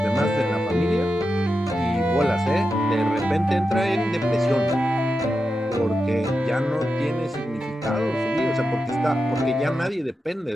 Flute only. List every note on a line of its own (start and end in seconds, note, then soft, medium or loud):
0.00 0.21 D5 medium
0.21 0.48 C5 medium
0.46 0.70 B4 medium
0.71 1.43 A4 medium
1.72 2.48 F5 medium
2.46 2.71 A5 medium
2.71 2.96 B5 medium
2.96 3.21 A5 medium
3.21 3.95 G5 medium
3.96 4.02 F5 medium
4.22 4.75 D5 medium
4.73 5.00 G5 medium
4.98 5.25 E5 medium
5.24 5.50 D5 medium
5.49 5.74 C5 medium
5.75 5.88 B4 medium
5.89 6.02 E5 medium
6.00 6.27 D5 soft
6.27 7.31 C5 medium
7.86 8.10 C5 medium
8.13 8.40 D5 medium
8.38 8.66 E5 medium
8.64 8.89 F5 medium
8.90 9.14 G5 medium
9.15 9.40 F5 medium
9.40 9.65 E5 medium
9.65 9.71 D5 medium